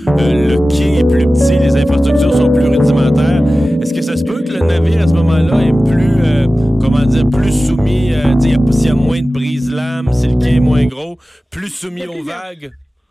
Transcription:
<<
  \new Staff \with { instrumentName = "Tine electric piano" } { \time 6/8 \key d \lydian \tempo 4. = 44 r8 <a a'>8 <b b'>8 <cis' cis''>8. <d' d''>16 <b b'>8 | <a a'>2 r4 | r2. | r2. | }
  \new Staff \with { instrumentName = "Tine electric piano" } { \clef bass \time 6/8 \key d \lydian <e fis cis'>2. | <e fis cis'>8 r2 <e fis cis'>8 | <cis gis b>4. <cis gis b>8 r4 | <cis gis b>2~ <cis gis b>8 <cis gis b>8 | }
  \new Staff \with { instrumentName = "Analog synth bass" } { \clef bass \time 6/8 \key d \lydian d,2 cis,8 cis,8 | d,4 e,8 e,8 e,4 | a,,2 gis,,8 gis,,8 | a,,4 b,,8 b,,8 b,,4 | }
>>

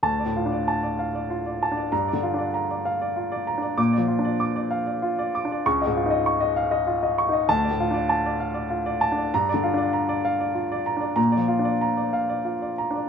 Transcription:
<<
  \new Staff \with { instrumentName = "Grand piano" } { \time 3/4 \key d \minor \tempo 4 = 97 << { a''8 r2 r8 | bes''8 r2 r8 | d'''8 r2 r8 | cis'''8 r2 r8 |
a''8 r2 r8 | bes''8 r2 r8 | bes''8 r2 r8 | } \\ { r16 d''16 f'16 d''16 a''16 d''16 f''16 d''16 f'16 d''16 a''16 d''16 | r16 d''16 f'16 d''16 bes''16 d''16 f''16 d''16 f'16 d''16 bes''16 d''16 | r16 d''16 f'16 d''16 d'''16 d''16 f''16 d''16 f'16 d''16 d'''16 d''16 | r16 dis''16 eis'16 dis''16 cis'''16 dis''16 eis''16 dis''16 eis'16 dis''16 cis'''16 dis''16 |
r16 d''16 f'16 d''16 a''16 d''16 f''16 d''16 f'16 d''16 a''16 d''16 | r16 d''16 f'16 d''16 bes''16 d''16 f''16 d''16 f'16 d''16 bes''16 d''16 | r16 d''16 f'16 d''16 bes''16 d''16 f''16 d''16 f'16 d''16 bes''16 d''16 | } >> }
  \new Staff \with { instrumentName = "Grand piano" } { \time 3/4 \key d \minor \tuplet 3/2 { d,8 a,8 d'8 } r4 \tuplet 3/2 { r4 d'8 } | \tuplet 3/2 { g,8 d8 d'8 } r4 \tuplet 3/2 { r4 d'8 } | \tuplet 3/2 { bes,8 f8 d'8 } r4 \tuplet 3/2 { r4 d'8 } | \tuplet 3/2 { cis,8 gis,8 dis'8 } r4 \tuplet 3/2 { r4 dis'8 } |
\tuplet 3/2 { d,8 a,8 d'8 } r4 \tuplet 3/2 { r4 d'8 } | \tuplet 3/2 { g,8 d8 d'8 } r4 \tuplet 3/2 { r4 d'8 } | \tuplet 3/2 { bes,8 f8 d'8 } r4 \tuplet 3/2 { r4 d'8 } | }
>>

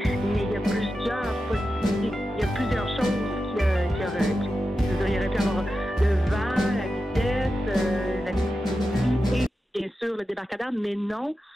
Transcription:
<<
  \new Staff \with { instrumentName = "Pedal steel guitar" } { \time 4/4 \key g \mixolydian \tempo 4 = 101 r4 b'8 d''4 e''4 f''8 | g''16 e''8. d''4 d''16 f''16 g''4 r8 | r4 b'8 d''4. c''8 b'8~ | b'2. r4 | }
  \new Staff \with { instrumentName = "Steel-string acoustic guitar" } { \time 4/4 \key g \mixolydian <g, d g b d' g'>8 <g b d' g'>8 <g, d g b d' g'>8 <g b d' g'>8 <g b d' g'>4 <g, d g b d' g'>8 <g b d' g'>8 | <g, d g b d' g'>8 <g b d' g'>8 <g, d g b d' g'>8 <g b d' g'>8 <g b d' g'>4 <g, d g b d' g'>8 <g b d' g'>8 | <g, d g b d' g'>8 <g b d' g'>8 <g, d g b d' g'>8 <g b d' g'>8 <g b d' g'>4 <g, d g b d' g'>8 <g b d' g'>8 | <g, d g b d' g'>8 <g b d' g'>8 <g, d g b d' g'>8 <g b d' g'>8 <g b d' g'>4 <g, d g b d' g'>8 <g b d' g'>8 | }
  \new Staff \with { instrumentName = "Overdriven electric guitar" } { \time 4/4 \key g \mixolydian <g, d g b d' g'>2 <g, d g b d' g'>2 | <g, d g b d' g'>2 <g, d g b d' g'>2 | <g, d g b d' g'>2 <g, d g b d' g'>2 | <g, d g b d' g'>2 <g, d g b d' g'>2 | }
  \new Staff \with { instrumentName = "Upright bass" } { \clef bass \time 4/4 \key g \mixolydian g,,2 d,4 g,,4 | g,,2 d,4 g,,4 | g,,2 d,4 g,,4 | g,,2 d,4 b,,4 | }
  \new DrumStaff \with { instrumentName = "Drums" } \drummode { \time 4/4 <hho bd>8 bd8 <hho sn>4 hho8 <bd sn>8 <hho sn>4 | <hho bd>8 bd8 <hho sn>4 hho8 bd16 sn16 <hho sn>4 | <hho bd>8 bd8 <hho sn>4 hho8 <bd sn>8 <hho sn>4 | <hho bd>8 bd8 <hho sn>4 sn8 sn16 sn16 sn8 sn16 sn16 | }
>>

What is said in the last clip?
Mais il y a plusieurs possibilités. Il y a plusieurs choses qui, euh, qui auraient... qui- il aurait pu avoir le vent, la vitesse, euh, la visibilité et bien sûr le débarcadère, mais non,